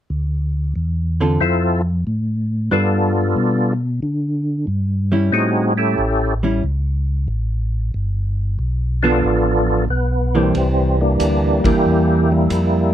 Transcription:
0.10 0.74 D2 medium
0.76 1.39 E2 medium
1.21 1.39 D3 medium
1.21 1.39 C4 medium
1.21 1.39 F4 medium
1.21 1.40 A4 medium
1.41 2.04 F2 medium
1.41 1.81 C4 medium
1.41 1.82 E4 medium
1.41 1.82 F4 medium
1.41 1.82 A4 medium
2.07 2.70 A2 medium
2.71 3.35 G2 medium
2.71 3.73 G3 soft
2.71 3.73 B3 medium
2.71 3.73 D4 soft
2.71 3.73 D4 medium
2.71 3.73 F4 soft
2.71 3.74 F4 medium
2.71 3.74 A4 medium
2.71 3.74 B4 medium
3.37 4.00 B2 medium
4.03 4.66 D3 medium
4.67 5.31 G2 medium
5.12 5.94 G3 soft
5.12 5.94 C#4 medium
5.12 5.94 E4 medium
5.32 5.96 A2 medium
5.32 5.73 C4 medium
5.32 5.73 D#4 medium
5.32 5.74 F#4 medium
5.32 5.74 G#4 medium
5.78 6.34 C#4 medium
5.78 6.34 E4 medium
5.78 6.34 G4 medium
5.78 6.35 A4 medium
5.98 6.62 A1 medium
6.43 6.61 G3 medium
6.43 6.62 C#4 medium
6.43 6.62 E4 medium
6.64 7.27 C#2 medium
7.28 7.92 A1 medium
7.94 8.57 G1 medium
8.59 9.22 B1 medium
9.03 9.85 F3 medium
9.03 9.85 B3 medium
9.03 9.86 B3 medium
9.03 9.85 D4 medium
9.03 9.86 D4 medium
9.03 9.85 F4 medium
9.03 9.85 A4 medium
9.24 9.87 A1 medium
9.89 10.52 B1 medium
9.89 10.36 B3 medium
10.35 10.53 E3 medium
10.35 11.62 E3 medium
10.35 11.00 G3 medium
10.35 10.53 A#3 medium
10.35 10.97 C4 medium
10.35 10.53 D4 medium
10.54 11.18 C2 medium
10.54 kick soft
10.54 ride medium
11.01 12.26 G3 medium
11.01 11.64 A#3 medium
11.01 11.61 D4 medium
11.19 11.61 D2 medium
11.19 kick soft
11.19 hi-hat pedal soft
11.19 ride medium
11.64 11.75 D2 soft
11.64 12.46 E3 medium
11.64 12.46 A#3 medium
11.64 12.30 A#3 medium
11.64 12.46 D4 medium
11.64 12.31 E4 medium
11.64 12.32 G4 medium
11.64 kick medium
11.64 ride medium
11.86 12.48 E2 medium
12.31 12.94 G3 medium
12.31 12.94 A#3 medium
12.31 12.94 E4 medium
12.50 12.94 F2 medium
12.50 kick soft
12.50 hi-hat pedal medium
12.50 ride medium

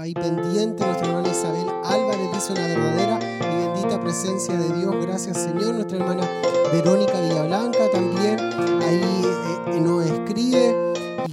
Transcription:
0.16 2.50 F3 medium
0.37 0.80 A4 medium
0.81 1.88 C4 medium
0.81 1.04 F4 medium
0.81 2.13 A4 medium
1.03 1.67 G4 medium
1.03 1.10 G4 medium
1.24 2.32 F4 medium
1.24 1.90 A4 medium
1.67 3.09 G4 medium
1.89 3.69 C4 medium
1.89 2.12 C5 medium
2.10 2.33 A4 medium
2.10 3.29 C5 medium
2.32 3.84 F4 medium
2.32 2.55 A4 medium
2.56 2.98 G4 medium
2.75 5.09 A#2 medium
2.97 3.20 F4 medium
2.97 3.40 D5 medium
3.21 3.42 G4 medium
3.40 4.48 F3 medium
3.40 5.10 F4 medium
3.40 4.05 D5 medium
3.62 4.27 C5 medium
3.83 4.91 A#3 medium
4.05 5.16 D5 medium
4.27 5.46 C5 medium
4.49 5.34 F3 medium
4.70 5.70 F5 medium
4.92 5.62 A#3 medium
5.35 7.69 F3 medium
5.56 6.00 A4 medium
6.00 7.07 C4 medium
6.00 6.64 A4 medium
6.21 6.86 G4 medium
6.21 6.44 A4 medium
6.43 7.50 F4 medium
6.43 6.47 C5 medium
6.48 6.53 C5 medium
6.54 6.64 C5 medium
6.64 8.00 A4 medium
6.64 6.85 D5 medium
6.86 8.27 G4 medium
6.86 7.08 C5 medium
7.08 8.88 C4 medium
7.08 7.30 A4 medium
7.29 8.48 C5 medium
7.29 7.73 D5 medium
7.50 9.02 F4 medium
7.73 7.95 C5 medium
7.94 10.28 A#2 medium
7.94 8.17 A4 medium
8.15 8.36 G4 medium
8.15 8.58 D5 medium
8.38 8.50 F4 medium
8.51 8.66 F4 medium
8.58 9.65 F3 medium
8.58 9.23 D5 medium
8.67 8.80 F4 medium
8.80 9.03 G4 medium
8.80 9.45 C5 medium
9.01 10.09 A#3 medium
9.01 9.22 A4 medium
9.23 10.27 A#4 medium
9.23 10.34 D5 medium
9.45 10.64 C5 medium
9.66 10.52 F3 medium
9.88 10.88 F5 medium
10.10 11.26 A#3 medium
10.52 11.26 F3 medium
10.52 10.95 C5 medium
10.95 11.26 D#5 medium
11.18 11.26 C4 medium

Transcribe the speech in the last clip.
ahí pendiente. Nuestra hermana Isabel Álvarez dice una verdadera y bendita presencia de Dios. Gracias, Señor. Nuestra hermana Verónica Villablanca también ahí eh, nos escribe y